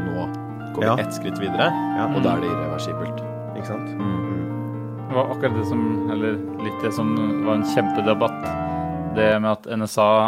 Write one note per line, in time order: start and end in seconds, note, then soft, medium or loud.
0.00 2.46 A#2 medium
0.00 0.23 D4 soft
0.00 0.40 E4 soft
0.00 2.50 A#4 soft
0.00 1.39 G5 loud
0.25 1.23 D4 soft
0.49 1.99 A3 soft
0.60 1.31 F5 medium
0.74 2.23 F4 medium
0.98 4.88 F3 soft
0.98 1.56 E5 medium
1.24 1.73 D4 medium
1.32 1.56 F5 medium
1.46 1.91 E4 soft
1.46 1.65 G5 medium
1.57 1.72 A5 medium
1.66 1.79 A#5 medium
1.74 3.72 D4 medium
1.74 1.87 A5 medium
1.82 1.96 G5 medium
1.90 2.07 F5 medium
2.00 2.71 A3 soft
2.00 2.19 E5 medium
2.12 3.58 D5 medium
2.24 5.51 F4 medium
2.30 2.61 C5 medium
2.47 3.99 A#2 medium
2.47 5.51 D#5 medium
2.72 3.21 A3 soft
2.97 3.39 A#3 soft
3.22 4.22 A3 medium
3.48 4.96 G3 medium
3.60 6.77 D5 medium
3.73 5.21 D4 medium
3.99 5.52 A#2 medium
3.99 5.52 C5 medium
4.23 4.72 A3 medium
4.49 4.91 A#3 soft
4.73 5.70 A3 medium
4.98 6.46 G3 soft
5.10 8.45 A4 medium
5.22 6.71 D4 soft
5.47 8.45 G2 medium
5.47 8.45 A#4 medium
5.71 6.20 A3 medium
5.96 6.40 A#3 soft
6.21 7.20 A3 medium
6.47 7.91 G3 medium
6.59 6.92 C5 medium
6.72 8.16 D4 medium
6.79 7.10 D5 medium
6.96 8.44 D3 medium
6.96 7.53 C5 medium
7.22 7.67 A3 medium
7.29 7.54 D5 medium
7.43 7.86 A#3 soft
7.43 7.62 E5 medium
7.53 7.68 F5 medium
7.61 7.74 G5 medium
7.68 8.44 A3 medium
7.68 7.81 A5 medium
7.75 7.91 G5 medium
7.85 8.02 F5 medium
7.92 9.32 G3 medium
7.92 8.12 E5 medium
8.04 8.45 D5 medium
8.17 8.45 D4 soft
8.24 8.55 F5 medium
8.43 9.32 E2 medium
8.43 9.32 E5 loud
8.68 9.16 B3 medium
8.92 9.32 C#4 soft
9.17 9.32 B3 medium
9.17 9.32 B4 medium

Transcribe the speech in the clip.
nå går vi Ja. ett skritt videre, Ja. og da er det irreversibelt. Ikke sant? Det var akkurat det som, eller litt det som var en kjempedebatt. Det med at NSA